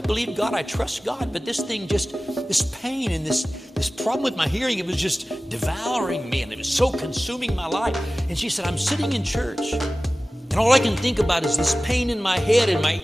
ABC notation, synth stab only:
X:1
M:4/4
L:1/16
Q:"Swing 16ths" 1/4=129
K:Fdor
V:1 name="Synth stab"
[CFGAe] z [CFGAe] [CFGAe] [CFGAe] z4 z [CFGAe]3 [CFGAe] z2 | [CFGAe]2 [CFGAe] [CFGAe] [CFGAd] z6 z [CFGAe] z3 | [CFGAe] z [CFGAe] [CFGAe] [CFGAe] z4 z [CFGAe]3 [CFGAe] z2 | [CFGAe]2 [CFGAe] [CFGAe] [CFGAd] z6 [CFGAe] [CFGAe] z3 |
[DG=ABf] z [DGABf] [DGABf] [DGABf] z4 z [DGABf]3 [DGABf] z2 | [DG=ABf]2 [DGABf] [DGABf] [DGAB=e] z6 z [DGABf] z3 | [DG=ABf] z [DGABf] [DGABf] [DGABf] z4 z [DGABf]3 [DGABf] z2 |]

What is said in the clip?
believe God, I trust God, but this thing just, this pain and this, this problem with my hearing, it was just devouring me, and it was so consuming my life. And she said, I'm sitting in church. And all I can think about is this pain in my head and my